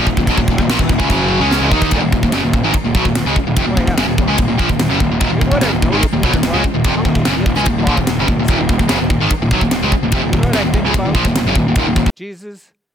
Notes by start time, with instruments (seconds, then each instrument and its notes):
0.07 picked electric bass D#1, distorted electric guitar D#2 A#2, kick
0.17 picked electric bass D#1, distorted electric guitar D#2 A#2, kick
0.27 picked electric bass B1, distorted electric guitar B2 F#3, kick, crash
0.37 picked electric bass D#1, distorted electric guitar D#2 A#2, kick
0.48 picked electric bass D#1, distorted electric guitar D#2 A#2, kick
0.58 picked electric bass D#1, distorted electric guitar D#2 A#2, kick
0.69 picked electric bass A#1, distorted electric guitar A#2 F3, snare, crash
0.79 picked electric bass D#1, distorted electric guitar D#2 A#2, kick
0.89 picked electric bass D#1, distorted electric guitar D#2 A#2, kick
0.99 picked electric bass C#2, distorted electric guitar C#3 G#3, kick
1.09 picked electric bass F#1, distorted electric guitar F#2 C#3 F#3, kick, crash
1.40 picked electric bass C#2, distorted electric guitar C#3 G#3 C#4
1.51 snare
1.60 picked electric bass C#2, distorted electric guitar C#3 G#3
1.71 picked electric bass D#2, distorted electric guitar D#3 A#3 D#4, kick
1.82 kick
1.91 picked electric bass D#1, distorted electric guitar D#2 A#2, kick, ride bell
2.02 picked electric bass D#1, distorted electric guitar D#2 A#2
2.12 picked electric bass D#1, distorted electric guitar D#2 A#2, kick
2.23 picked electric bass D#1, distorted electric guitar D#2 A#2, kick
2.32 picked electric bass F#1, distorted electric guitar F#2 C#3, snare, ride bell
2.42 picked electric bass D#1, distorted electric guitar D#2 A#2
2.53 picked electric bass D#1, distorted electric guitar D#2 A#2, kick
2.64 picked electric bass G#1, distorted electric guitar G#2 D#3
2.74 muted picked electric bass stroke, muted distorted electric guitar stroke, kick, ride bell
2.84 picked electric bass D#1, distorted electric guitar D#2 A#2
2.95 picked electric bass B1, distorted electric guitar B2 F#3, kick
3.05 picked electric bass D#1, distorted electric guitar D#2 A#2, kick
3.15 picked electric bass D#1, distorted electric guitar D#2 A#2, snare, ride bell
3.25 picked electric bass C#2, distorted electric guitar C#3 G#3
3.35 muted distorted electric guitar stroke, muted picked electric bass stroke, kick
3.45 picked electric bass D#1, distorted electric guitar D#2 A#2
3.56 picked electric bass F1, distorted electric guitar F2 C3, kick, ride bell
3.66 picked electric bass D#1, distorted electric guitar D#2 A#2
3.77 picked electric bass D#1, distorted electric guitar D#2 A#2, kick
3.87 kick
3.97 picked electric bass F#1, distorted electric guitar F#2 C#3, snare, ride bell
4.07 picked electric bass D#1, distorted electric guitar D#2 A#2
4.18 picked electric bass D#1, distorted electric guitar D#2 A#2, kick
4.27 picked electric bass C#2, distorted electric guitar C#3 G#3
4.36 picked electric bass D#1, distorted electric guitar D#2 A#2, kick, ride bell
4.48 picked electric bass D#1, distorted electric guitar D#2 A#2
4.58 picked electric bass A#1, distorted electric guitar A#2 F3, kick
4.69 picked electric bass D#1, distorted electric guitar D#2 A#2, kick
4.79 picked electric bass D#1, distorted electric guitar D#2 A#2, snare, ride bell
4.90 picked electric bass F#1, distorted electric guitar F#2 C#3
5.00 picked electric bass D#1, distorted electric guitar D#2 A#2, kick
5.11 picked electric bass D#1, distorted electric guitar D#2 A#2
5.20 picked electric bass D#1, distorted electric guitar D#2 A#2, kick, ride bell
5.30 picked electric bass D#1, distorted electric guitar D#2 A#2
5.41 picked electric bass D#1, distorted electric guitar D#2 A#2, kick
5.51 picked electric bass D#1, distorted electric guitar D#2 A#2, kick
5.61 picked electric bass F#1, distorted electric guitar F#2 C#3, snare, ride bell
5.72 picked electric bass D#1, distorted electric guitar D#2 A#2
5.82 picked electric bass D#1, distorted electric guitar D#2 A#2, kick
5.92 picked electric bass G#1, distorted electric guitar G#2 D#3
6.03 muted picked electric bass stroke, muted distorted electric guitar stroke, kick, ride bell
6.13 picked electric bass D#1, distorted electric guitar D#2 A#2
6.23 picked electric bass B1, distorted electric guitar B2 F#3, kick
6.33 picked electric bass D#1, distorted electric guitar D#2 A#2, kick
6.43 picked electric bass D#1, distorted electric guitar D#2 A#2, snare, ride bell
6.54 picked electric bass C#2, distorted electric guitar C#3 G#3
6.64 muted picked electric bass stroke, muted distorted electric guitar stroke, kick
6.74 picked electric bass D#1, distorted electric guitar D#2 A#2
6.84 picked electric bass F1, distorted electric guitar F2 C3, kick, ride bell
6.95 picked electric bass D#1, distorted electric guitar D#2 A#2
7.05 picked electric bass D#1, distorted electric guitar D#2 A#2, kick
7.15 kick
7.25 picked electric bass F#1, distorted electric guitar F#2 C#3, snare, ride bell
7.36 picked electric bass D#1, distorted electric guitar D#2 A#2
7.46 picked electric bass D#1, distorted electric guitar D#2 A#2, kick
7.55 picked electric bass C#2, distorted electric guitar C#3 G#3
7.66 picked electric bass D#1, distorted electric guitar D#2 A#2, kick, ride bell
7.77 picked electric bass D#1, distorted electric guitar D#2 A#2
7.86 picked electric bass A#1, distorted electric guitar A#2 F3, kick
7.97 picked electric bass D#1, distorted electric guitar D#2 A#2, kick
8.07 picked electric bass D#1, distorted electric guitar D#2 A#2, snare, ride bell
8.18 picked electric bass F#1, distorted electric guitar F#2 C#3
8.28 picked electric bass D#1, distorted electric guitar D#2 A#2, kick
8.38 picked electric bass D#1, distorted electric guitar D#2 A#2
8.48 picked electric bass D#1, distorted electric guitar D#2 A#2, kick, ride bell
8.59 picked electric bass D#1, distorted electric guitar D#2 A#2
8.69 picked electric bass D#1, distorted electric guitar D#2 A#2, kick
8.79 picked electric bass D#1, distorted electric guitar D#2 A#2, kick
8.88 picked electric bass F#1, distorted electric guitar F#2 C#3, snare, ride bell
9.00 picked electric bass D#1, distorted electric guitar D#2 A#2
9.10 picked electric bass D#1, distorted electric guitar D#2 A#2, kick
9.21 picked electric bass G#1, distorted electric guitar G#2 D#3
9.30 muted picked electric bass stroke, muted distorted electric guitar stroke, kick, ride bell
9.41 picked electric bass D#1, distorted electric guitar D#2 A#2
9.51 picked electric bass B1, distorted electric guitar B2 F#3, kick
9.61 picked electric bass D#1, distorted electric guitar D#2 A#2, kick
9.71 picked electric bass D#1, distorted electric guitar D#2 A#2, snare, ride bell
9.82 picked electric bass C#2, distorted electric guitar C#3 G#3
9.92 muted picked electric bass stroke, muted distorted electric guitar stroke, kick
10.02 picked electric bass D#1, distorted electric guitar D#2 A#2
10.12 picked electric bass F1, distorted electric guitar F2 C3, kick, ride bell
10.22 picked electric bass D#1, distorted electric guitar D#2 A#2
10.33 picked electric bass D#1, distorted electric guitar D#2 A#2, kick
10.43 kick
10.53 picked electric bass F#1, distorted electric guitar F#2 C#3, snare, ride bell
10.64 picked electric bass D#1, distorted electric guitar D#2 A#2
10.73 picked electric bass D#1, distorted electric guitar D#2 A#2, kick
10.84 picked electric bass C#2, distorted electric guitar C#3 G#3
10.94 picked electric bass D#1, distorted electric guitar D#2 A#2, kick, ride bell
11.04 picked electric bass D#1, distorted electric guitar D#2 A#2
11.15 picked electric bass A#1, distorted electric guitar A#2 F3, kick
11.25 picked electric bass D#1, distorted electric guitar D#2 A#2, kick
11.36 picked electric bass D#1, distorted electric guitar D#2 A#2, snare, ride bell
11.45 picked electric bass F#1, distorted electric guitar F#2 C#3
11.55 picked electric bass D#1, distorted electric guitar D#2 A#2, kick
11.65 picked electric bass D#1, distorted electric guitar D#2 A#2
11.76 picked electric bass D#1, distorted electric guitar D#2 A#2, kick, ride bell
11.87 picked electric bass D#1, distorted electric guitar D#2 A#2
11.96 picked electric bass D#1, distorted electric guitar D#2 A#2, kick
12.06 picked electric bass D#1, distorted electric guitar D#2, kick